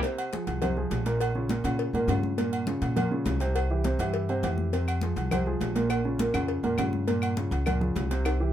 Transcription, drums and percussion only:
0.03 cowbell, high conga, low agogo
0.18 high conga, low agogo
0.33 cowbell, high conga, low timbale
0.47 cowbell, high conga, low agogo
0.62 cowbell, high conga, low conga, low agogo
0.77 high conga
0.91 cowbell, high conga, low timbale, low agogo
1.06 cowbell, low agogo
1.20 cowbell, high conga, low agogo
1.35 high conga
1.49 cowbell, high conga, low timbale, low agogo
1.64 cowbell, high conga, low agogo
1.79 cowbell, high conga
1.94 high conga, low agogo
2.08 cowbell, high conga, low timbale, low agogo
2.23 high conga
2.38 cowbell, high conga, low agogo
2.53 high conga, low agogo
2.67 cowbell, high conga, low timbale
2.82 cowbell, high conga, low agogo
2.96 cowbell, high conga, low conga, low agogo
3.11 high conga
3.26 cowbell, high conga, low timbale, low agogo
3.40 cowbell, low agogo
3.56 cowbell, high conga, low agogo
3.70 high conga
3.84 cowbell, high conga, low timbale, low agogo
3.99 cowbell, high conga, low agogo
4.14 cowbell, high conga
4.29 high conga, low agogo
4.43 cowbell, high conga, low timbale, low agogo
4.58 high conga
4.73 cowbell, high conga, low agogo
4.87 high conga, low agogo, claves
5.01 cowbell, high conga, low timbale
5.17 cowbell, high conga, low agogo
5.31 cowbell, high conga, low conga, low agogo, claves
5.46 high conga
5.61 cowbell, high conga, low timbale, low agogo
5.76 cowbell, low agogo
5.90 cowbell, high conga, low agogo, claves
6.05 high conga
6.19 cowbell, high conga, low timbale, low agogo
6.34 cowbell, high conga, low agogo, claves
6.48 cowbell, high conga
6.64 low agogo
6.78 cowbell, high conga, low timbale, low agogo, claves
6.93 high conga
7.08 cowbell, low agogo
7.22 high conga, low agogo, claves
7.37 cowbell, high conga, low timbale
7.52 cowbell, high conga, low agogo
7.66 cowbell, high conga, low conga, low agogo, claves
7.81 high conga, low conga
7.96 cowbell, high conga, low timbale, low agogo
8.11 cowbell, low agogo
8.25 cowbell, high conga, high timbale, low agogo, claves
8.40 high conga

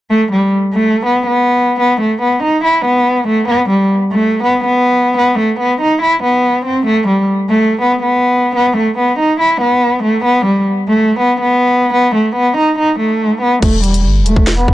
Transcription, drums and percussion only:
13.62 kick, closed hi-hat, crash
13.84 closed hi-hat
13.94 closed hi-hat
14.26 closed hi-hat
14.36 kick
14.47 snare, closed hi-hat
14.68 kick

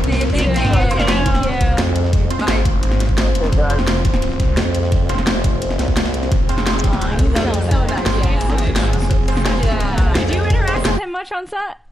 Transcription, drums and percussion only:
0.04 closed hi-hat, ride
0.12 snare, ride
0.21 snare, closed hi-hat
0.30 kick, ride
0.39 snare, closed hi-hat, ride
0.47 high tom
0.56 snare, closed hi-hat, ride
0.65 snare, mid tom, ride
0.73 kick, closed hi-hat, ride
0.91 closed hi-hat, ride
1.00 snare
1.08 snare, closed hi-hat, ride
1.17 snare
1.26 kick, snare, closed hi-hat, ride
1.35 snare
1.43 closed hi-hat, ride
1.52 snare
1.61 kick, snare, closed hi-hat, ride
1.78 snare, closed hi-hat, ride
1.87 snare
1.96 closed hi-hat, ride
2.04 snare
2.13 kick, closed hi-hat, ride
2.31 closed hi-hat, ride
2.39 snare
2.48 snare, closed hi-hat, ride
2.57 snare
2.65 kick, closed hi-hat, ride
2.83 closed hi-hat, ride
2.92 snare
3.00 snare, closed hi-hat, ride
3.09 kick
3.18 snare, closed hi-hat, ride
3.26 ride
3.35 closed hi-hat, ride
3.44 snare
3.52 kick, closed hi-hat, ride
3.70 closed hi-hat, ride
3.79 snare
3.87 snare, closed hi-hat, ride
3.96 snare
4.05 kick, snare, closed hi-hat, ride
4.14 snare
4.22 closed hi-hat, ride
4.31 snare
4.40 kick, snare, closed hi-hat, ride
4.57 snare, closed hi-hat, ride
4.66 snare
4.75 closed hi-hat, ride
4.83 snare
4.92 kick, closed hi-hat, ride
5.09 closed hi-hat, ride
5.18 snare
5.27 snare, closed hi-hat, ride
5.36 snare
5.44 kick, closed hi-hat, ride
5.62 closed hi-hat, ride
5.70 snare
5.79 snare, closed hi-hat, ride
5.88 kick, snare
5.97 snare, closed hi-hat, ride
6.05 snare, ride
6.14 snare, closed hi-hat
6.23 snare, ride
6.32 kick, closed hi-hat, ride
6.49 closed hi-hat, ride
6.58 snare
6.66 snare, closed hi-hat, ride
6.75 snare
6.84 kick, snare, closed hi-hat, ride
6.93 snare
7.01 closed hi-hat, ride
7.10 snare
7.19 kick, snare, closed hi-hat, ride
7.36 snare, closed hi-hat, ride
7.45 snare
7.54 closed hi-hat, ride
7.62 snare
7.71 kick, closed hi-hat, ride
7.89 closed hi-hat, ride
7.97 snare
8.06 snare, closed hi-hat, ride
8.15 snare
8.23 kick, closed hi-hat, ride
8.41 closed hi-hat, ride
8.50 snare
8.58 snare, closed hi-hat, ride
8.67 kick
8.76 snare, closed hi-hat, ride
8.84 ride
8.93 closed hi-hat, ride
9.02 snare
9.11 kick, closed hi-hat, ride
9.28 closed hi-hat, ride
9.37 snare
9.46 snare, closed hi-hat, ride
9.54 snare
9.63 kick, snare, closed hi-hat, ride
9.72 snare
9.80 closed hi-hat, ride
9.89 snare
9.98 kick, snare, closed hi-hat, ride
10.15 snare, closed hi-hat, ride
10.24 snare
10.33 closed hi-hat, ride
10.41 snare
10.50 kick, closed hi-hat, ride
10.68 closed hi-hat, ride
10.76 snare
10.85 snare, closed hi-hat, ride
10.94 snare

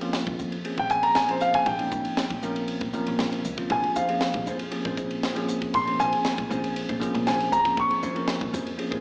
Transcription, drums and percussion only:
0.01 ride
0.13 snare, ride
0.27 kick, ride
0.39 hi-hat pedal
0.52 ride
0.65 ride
0.78 kick, ride
0.90 kick, hi-hat pedal
1.03 ride
1.15 snare, ride
1.29 ride
1.41 hi-hat pedal
1.54 kick, ride
1.66 kick, ride
1.79 ride
1.91 kick, hi-hat pedal
2.05 ride
2.17 snare, ride
2.30 kick, ride
2.43 hi-hat pedal
2.56 ride
2.68 ride
2.81 kick, ride
2.93 hi-hat pedal
3.07 ride
3.19 snare, ride
3.33 ride
3.44 hi-hat pedal
3.57 kick, ride
3.70 kick, ride
3.84 ride
3.96 hi-hat pedal
4.09 ride
4.21 snare, ride
4.34 kick, ride
4.46 hi-hat pedal
4.59 ride
4.72 ride
4.85 kick, ride
4.97 kick, hi-hat pedal
5.11 ride
5.23 snare, ride
5.36 ride
5.49 hi-hat pedal
5.62 kick, ride
5.74 kick, ride
5.87 ride
6.00 hi-hat pedal
6.13 ride
6.25 snare, ride
6.38 kick, ride
6.51 hi-hat pedal
6.64 ride
6.76 ride
6.89 kick, ride
7.01 kick, hi-hat pedal
7.15 ride
7.27 snare, ride
7.40 snare, ride
7.52 hi-hat pedal
7.65 kick, snare, ride
7.77 kick, ride
7.91 ride
8.03 hi-hat pedal
8.16 ride
8.28 snare, ride
8.41 kick, ride
8.53 hi-hat pedal
8.67 ride
8.79 ride
8.92 kick, ride

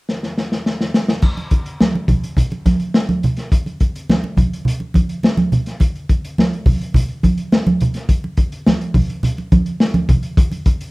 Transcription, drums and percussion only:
0.09 snare
0.23 snare
0.38 snare
0.52 snare
0.66 snare
0.81 snare
0.94 snare
1.08 snare
1.22 kick, crash, muted conga
1.37 closed hi-hat, muted conga
1.51 kick, closed hi-hat
1.66 closed hi-hat
1.81 snare, high conga
1.95 muted conga
2.08 kick, closed hi-hat, high conga, low conga
2.24 closed hi-hat
2.37 kick, closed hi-hat, low conga
2.50 closed hi-hat, muted conga
2.66 kick, snare, closed hi-hat, high conga
2.80 closed hi-hat
2.94 snare
3.08 closed hi-hat, high conga
3.23 closed hi-hat, low conga
3.37 snare, closed hi-hat
3.52 kick, closed hi-hat
3.66 closed hi-hat, muted conga
3.80 kick, closed hi-hat
3.95 closed hi-hat
4.10 snare, muted conga, high conga
4.24 muted conga
4.37 kick, closed hi-hat, high conga, low conga
4.53 closed hi-hat
4.65 closed hi-hat, low conga
4.80 muted conga
4.94 kick, closed hi-hat, high conga
5.09 closed hi-hat
5.23 snare, muted conga
5.37 closed hi-hat, muted conga, high conga
5.52 closed hi-hat, low conga
5.66 snare, closed hi-hat
5.80 kick, closed hi-hat, muted conga
5.95 closed hi-hat
6.09 kick, closed hi-hat
6.25 closed hi-hat
6.38 snare, muted conga, high conga
6.53 closed hi-hat
6.66 kick, open hi-hat, high conga, low conga
6.81 closed hi-hat
6.94 kick, closed hi-hat, muted conga, low conga
7.08 closed hi-hat
7.23 kick, closed hi-hat, high conga
7.37 closed hi-hat
7.52 snare, muted conga
7.66 closed hi-hat, muted conga, high conga
7.80 closed hi-hat, low conga
7.94 snare, closed hi-hat
8.09 kick, closed hi-hat
8.24 muted conga
8.37 kick, closed hi-hat
8.52 closed hi-hat
8.66 snare, muted conga, high conga
8.81 closed hi-hat
8.94 kick, open hi-hat, high conga, low conga
9.10 closed hi-hat
9.23 closed hi-hat, muted conga, low conga
9.37 closed hi-hat, muted conga
9.52 kick, closed hi-hat, high conga
9.66 closed hi-hat
9.80 snare
9.94 closed hi-hat, muted conga, high conga
10.09 kick, closed hi-hat, low conga
10.23 closed hi-hat
10.37 kick, closed hi-hat
10.52 closed hi-hat, muted conga
10.66 kick, closed hi-hat
10.81 closed hi-hat

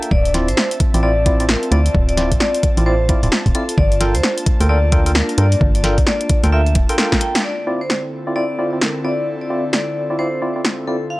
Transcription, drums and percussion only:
0.03 closed hi-hat
0.11 kick
0.25 closed hi-hat
0.34 snare, closed hi-hat
0.48 closed hi-hat
0.57 snare
0.71 closed hi-hat
0.80 kick, closed hi-hat
0.94 closed hi-hat
1.26 kick, closed hi-hat
1.40 closed hi-hat
1.49 snare
1.63 closed hi-hat
1.72 closed hi-hat
1.86 closed hi-hat
1.95 kick
2.09 closed hi-hat
2.17 snare, closed hi-hat
2.32 kick, closed hi-hat
2.40 snare
2.54 closed hi-hat
2.63 kick, closed hi-hat
2.77 closed hi-hat
3.09 kick, closed hi-hat
3.23 closed hi-hat
3.32 snare
3.46 kick, closed hi-hat
3.55 closed hi-hat
3.69 closed hi-hat
3.78 kick
3.92 closed hi-hat
4.01 snare, closed hi-hat
4.15 closed hi-hat
4.23 snare
4.38 closed hi-hat
4.46 kick, closed hi-hat
4.60 closed hi-hat
4.92 kick, closed hi-hat
5.06 closed hi-hat
5.15 snare
5.29 closed hi-hat
5.38 closed hi-hat
5.52 closed hi-hat
5.61 kick
5.75 closed hi-hat
5.84 snare, closed hi-hat
5.98 kick, closed hi-hat
6.07 snare
6.21 closed hi-hat
6.29 kick, closed hi-hat
6.44 snare, closed hi-hat
6.67 closed hi-hat
6.75 kick, closed hi-hat
6.89 closed hi-hat
6.98 snare
7.12 kick, snare, closed hi-hat
7.21 closed hi-hat
7.35 snare, closed hi-hat
7.90 snare
8.81 snare
9.73 snare
10.65 snare

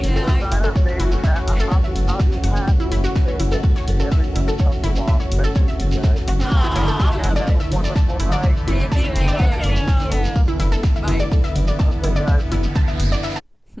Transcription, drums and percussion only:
0.04 open hi-hat, ride
0.16 ride, shekere
0.28 kick, snare, ride, shekere
0.40 shekere
0.52 open hi-hat, ride
0.64 shekere
0.76 kick, ride, shekere
0.88 ride, shekere
1.00 snare, open hi-hat, ride
1.12 shekere
1.23 kick, snare, ride, shekere
1.35 snare, shekere
1.48 open hi-hat, ride
1.59 shekere
1.71 kick, ride, shekere
1.84 snare, shekere
1.96 open hi-hat, ride
2.08 ride, shekere
2.19 kick, snare, ride, shekere
2.32 snare, shekere
2.44 open hi-hat, ride
2.56 shekere
2.68 kick, ride, shekere
2.80 shekere
2.91 snare, open hi-hat, ride
3.04 shekere
3.15 kick, snare, ride, shekere
3.28 shekere
3.40 open hi-hat, ride
3.52 shekere
3.63 kick, ride, shekere
3.77 snare, shekere
3.88 open hi-hat, ride
4.00 ride, shekere
4.11 kick, snare, ride, shekere
4.23 shekere
4.36 open hi-hat, ride
4.48 shekere
4.58 kick, ride, shekere
4.72 ride, shekere
4.84 snare, open hi-hat, ride
4.96 shekere
5.07 kick, snare, ride, shekere
5.20 snare, shekere
5.32 open hi-hat, ride
5.44 shekere
5.55 kick, ride, shekere
5.68 snare, shekere
5.80 open hi-hat, ride
5.91 ride, shekere
6.03 kick, snare, ride, shekere
6.16 snare, shekere
6.28 open hi-hat, ride
6.40 shekere
6.51 kick, ride, shekere
6.64 shekere
6.75 snare, open hi-hat, ride
6.88 shekere
7.00 kick, snare, ride, shekere
7.12 shekere
7.24 open hi-hat, ride
7.36 shekere
7.47 kick, ride, shekere
7.60 snare, shekere
7.72 open hi-hat, ride
7.84 ride, shekere
7.96 kick, snare, ride, shekere
8.09 shekere
8.19 open hi-hat, ride
8.32 shekere
8.43 kick, ride, shekere
8.55 ride, shekere
8.68 snare, open hi-hat, ride
8.80 shekere
8.91 kick, snare, ride, shekere
9.04 snare, shekere
9.16 open hi-hat, ride
9.28 shekere
9.39 kick, ride, shekere
9.52 snare, shekere
9.63 open hi-hat, ride
9.75 ride, shekere
9.88 kick, snare, ride, shekere
9.99 snare, shekere
10.11 open hi-hat, ride
10.24 shekere
10.35 kick, ride, shekere
10.48 shekere
10.60 snare, open hi-hat, ride
10.72 shekere
10.83 kick, snare, ride, shekere
10.96 shekere
11.08 open hi-hat, ride
11.19 shekere
11.32 kick, ride, shekere
11.44 snare, shekere
11.56 open hi-hat, ride
11.68 ride, shekere
11.79 kick, snare, ride, shekere
11.91 shekere
12.04 open hi-hat
12.16 shekere
12.28 kick, ride, shekere
12.39 ride, shekere
12.51 snare, open hi-hat, ride
12.63 shekere
12.75 kick, snare, ride, shekere
12.88 snare, shekere
13.00 open hi-hat, ride
13.13 shekere
13.23 snare, ride, shekere
13.29 snare, ride
13.35 snare, ride, shekere

